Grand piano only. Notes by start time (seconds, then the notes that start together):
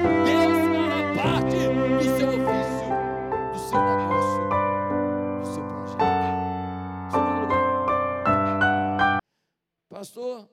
0.04 G2 G4 B4 F5
1.24 C2 G4 C5 E5
2.47 A4 E5 A5
2.90 G4 G5
3.32 A4 A5
3.73 G2 B4 G5 B5
4.11 C5 C6
4.51 D5 B5 D6
4.90 B3 D4 B4
5.99 F#2 A4 F#5 A5
7.13 C4 D4 A4 D5 A5 D6
7.50 C5 C6
7.88 D5 D6
8.26 G2 E5 E6
8.61 F#5 F#6
8.99 G5 D6 G6